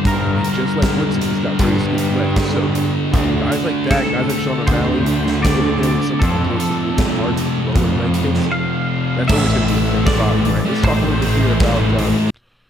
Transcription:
<<
  \new Staff \with { instrumentName = "Clean electric guitar" } { \time 4/4 \key a \phrygian \tempo 4 = 78 bes'2 r2 | r4 a'4 c''4 d''4 | a'2 r4 f''4 | e''4 d''4 c''2 | }
  \new Staff \with { instrumentName = "Distorted electric guitar" } { \clef bass \time 4/4 \key a \phrygian <g, d g>1 | <d a d'>1 | <f, c f>1 | <a, e a>8 <a, e a>8 <a, e a>16 <e a>8 <e a>8 <e a>16 <a, e a>16 <e a>16 <a, e a>8 <a, e a>16 <e a>16 | }
  \new Staff \with { instrumentName = "Picked electric bass" } { \clef bass \time 4/4 \key a \phrygian g,8 r4. g,2 | d,8 r4. d,2 | f,8 r4. f,4 r4 | a,,2 a,,2 | }
  \new DrumStaff \with { instrumentName = "Drums" } \drummode { \time 4/4 <hh bd>8 hh8 <hh bd sn>8 hh8 <hh bd>8 hh8 <hh bd sn>8 hh8 | <hh bd>8 hh8 <hh bd sn>8 hh8 <hh bd>8 hh16 sn16 <hh bd sn>8 hh8 | <hh bd>8 hh8 <hh bd sn>8 hh8 <hh bd>8 hh16 sn16 r4 | <cymc bd>8 hho8 <hho bd sn>8 hho8 <hho bd>8 hho8 <hho bd sn>8 hho8 | }
>>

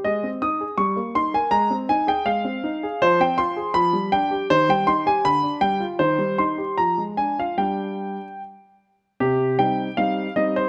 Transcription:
\new Staff \with { instrumentName = "Grand piano" } { \time 2/4 \key aes \lydian \tempo 4 = 80 << { ees''8 ees'''8 des'''8 c'''16 aes''16 | bes''8 aes''16 g''16 f''4 | \key c \minor c''16 g''16 c'''8 b''8 g''8 | c''16 g''16 c'''16 aes''16 b''8 g''8 |
c''8 c'''8 bes''8 aes''16 f''16 | g''4 r4 | g'8 g''8 f''8 ees''16 c''16 | } \\ { aes16 c'16 ees'16 aes'16 g16 bes16 ees'16 bes'16 | aes16 c'16 ees'16 aes'16 aes16 c'16 ees'16 aes'16 | f16 c'16 f'16 aes'16 f16 g16 d'16 g'16 | ees16 g16 ees'16 g'16 d16 d'16 g16 f'16 |
ees16 g16 ees'16 g'16 f16 aes16 d'16 f'16 | <g d'>4 r4 | c8 <g c' ees'>8 <g c' ees'>8 <g c' ees'>8 | } >> }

